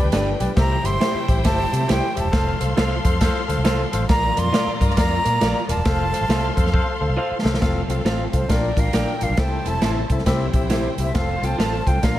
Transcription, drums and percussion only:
0.12 snare loud
0.12 closed hi-hat medium
0.40 closed hi-hat medium
0.57 kick loud
0.57 snare loud
0.57 closed hi-hat medium
0.85 closed hi-hat medium
1.01 snare loud
1.01 closed hi-hat medium
1.28 kick medium
1.28 closed hi-hat medium
1.45 kick loud
1.45 snare loud
1.45 closed hi-hat loud
1.73 closed hi-hat medium
1.89 snare loud
1.89 closed hi-hat loud
2.17 closed hi-hat medium
2.33 kick loud
2.33 snare loud
2.33 closed hi-hat medium
2.61 closed hi-hat medium
2.77 snare loud
2.77 closed hi-hat medium
3.05 kick medium
3.05 closed hi-hat medium
3.21 kick medium
3.21 snare loud
3.21 closed hi-hat loud
3.49 closed hi-hat medium
3.65 snare loud
3.65 closed hi-hat medium
3.93 closed hi-hat medium
4.09 kick loud
4.09 snare loud
4.09 closed hi-hat medium
4.37 closed hi-hat medium
4.54 snare loud
4.54 closed hi-hat medium
4.81 kick medium
4.81 closed hi-hat medium
4.90 snare soft
4.97 kick loud
4.97 snare loud
4.97 closed hi-hat loud
5.25 closed hi-hat medium
5.41 snare loud
5.41 closed hi-hat medium
5.69 closed hi-hat medium
5.85 kick loud
5.85 snare loud
5.85 closed hi-hat medium
6.14 closed hi-hat medium
6.30 snare loud
6.30 closed hi-hat medium
6.57 kick medium
6.57 closed hi-hat medium
6.67 snare soft
6.74 kick loud
7.46 snare loud
7.54 snare medium
7.62 kick loud
7.62 snare loud
7.62 closed hi-hat medium
7.90 closed hi-hat medium
8.06 snare loud
8.06 closed hi-hat medium
8.33 kick medium
8.33 closed hi-hat medium
8.49 kick medium
8.49 snare loud
8.49 closed hi-hat loud
8.77 kick medium
8.77 closed hi-hat medium
8.93 snare medium
8.93 closed hi-hat medium
9.21 closed hi-hat medium
9.37 kick loud
9.37 snare loud
9.37 closed hi-hat medium
9.66 closed hi-hat medium
9.82 snare loud
9.82 closed hi-hat medium
10.10 kick medium
10.10 closed hi-hat medium
10.18 snare soft
10.26 kick medium
10.26 snare loud
10.26 closed hi-hat loud
10.53 kick medium
10.53 closed hi-hat medium
10.70 snare medium
10.70 closed hi-hat medium
10.98 closed hi-hat medium
11.15 kick loud
11.15 snare loud
11.15 closed hi-hat medium
11.43 closed hi-hat medium
11.60 snare loud
11.60 closed hi-hat medium
11.87 kick medium
11.87 closed hi-hat medium
12.03 kick medium
12.03 snare loud
12.03 closed hi-hat loud

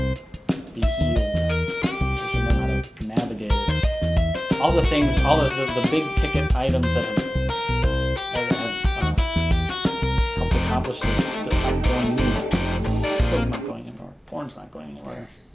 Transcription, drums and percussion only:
0.16 closed hi-hat medium
0.34 closed hi-hat medium
0.49 snare loud
0.49 closed hi-hat medium
0.67 closed hi-hat soft
0.83 kick medium
0.83 closed hi-hat medium
1.01 closed hi-hat soft
1.17 kick medium
1.17 closed hi-hat medium
1.35 snare soft
1.35 closed hi-hat soft
1.50 closed hi-hat medium
1.68 snare soft
1.68 closed hi-hat soft
1.83 snare loud
1.83 closed hi-hat medium
2.01 closed hi-hat soft
2.17 open hi-hat medium
2.34 closed hi-hat medium
2.50 kick loud
2.50 closed hi-hat medium
2.68 closed hi-hat soft
2.84 closed hi-hat medium
3.01 closed hi-hat soft
3.17 snare loud
3.17 closed hi-hat loud
3.50 kick medium
3.50 closed hi-hat medium
3.67 closed hi-hat soft
3.83 kick medium
3.83 closed hi-hat medium
4.02 snare soft
4.17 kick medium
4.17 closed hi-hat medium
4.35 snare soft
4.35 closed hi-hat soft
4.50 snare loud
4.50 closed hi-hat medium
4.67 closed hi-hat soft
4.84 kick medium
4.84 open hi-hat medium
5.01 closed hi-hat medium
5.17 kick loud
5.17 closed hi-hat medium
5.35 closed hi-hat soft
5.50 closed hi-hat medium
5.68 closed hi-hat soft
5.84 snare loud
5.84 closed hi-hat medium
6.01 closed hi-hat soft
6.17 kick medium
6.17 closed hi-hat medium
6.34 closed hi-hat soft
6.50 kick medium
6.50 closed hi-hat medium
6.68 snare soft
6.68 closed hi-hat soft
6.84 closed hi-hat medium
7.01 snare soft
7.01 closed hi-hat medium
7.16 snare loud
7.16 closed hi-hat medium
7.34 closed hi-hat soft
7.50 open hi-hat medium
7.68 closed hi-hat medium
7.84 kick loud
7.84 closed hi-hat medium
8.02 closed hi-hat soft
8.17 closed hi-hat medium
8.35 closed hi-hat soft
8.50 snare loud
8.50 closed hi-hat medium
8.84 kick medium
8.84 closed hi-hat medium
9.02 closed hi-hat soft
9.18 kick medium
9.18 closed hi-hat medium
9.36 snare soft
9.36 closed hi-hat soft
9.51 kick loud
9.51 closed hi-hat medium
9.69 snare soft
9.69 closed hi-hat medium
9.84 snare loud
9.84 closed hi-hat medium
10.02 closed hi-hat soft
10.18 kick medium
10.18 open hi-hat medium
10.35 closed hi-hat medium
10.51 kick loud
10.51 closed hi-hat medium
10.70 closed hi-hat soft
10.85 closed hi-hat medium
11.03 closed hi-hat soft
11.19 snare loud
11.36 closed hi-hat soft
11.52 kick medium
11.52 closed hi-hat medium
11.70 closed hi-hat soft
11.86 kick medium
11.86 closed hi-hat medium
12.04 snare soft
12.04 closed hi-hat soft
12.20 closed hi-hat medium
12.37 snare soft
12.37 closed hi-hat soft
12.53 snare loud
12.86 open hi-hat medium
13.04 closed hi-hat medium
13.19 kick loud
13.19 closed hi-hat medium
13.38 closed hi-hat soft
13.53 closed hi-hat medium

